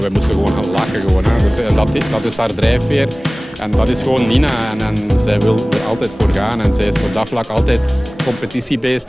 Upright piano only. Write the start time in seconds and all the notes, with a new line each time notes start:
0.15 E3 F3 A3 C4
0.47 E3 F3 A3 C4
1.26 E3 F3 A3 C4
1.69 E3 F3 A3 C4
2.63 C3 E3 G3 B3
3.73 C3 E3 G3 B3
4.19 C3 E3 G3 B3
5.09 C3 E3 G3 B3
5.41 C3 E3 G3 B3
6.19 C3 E3 G3 B3
6.64 C3 E3 G3 B3
7.57 D3 E3 G3 B3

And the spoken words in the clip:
wij moesten gewoon gaan lachen. Gewoon, hè. Dus, en dat, dat is haar drijfveer. En dat is gewoon Nina. En, en zij wil er altijd voor gaan. En zij is op dat vlak altijd competitiebeest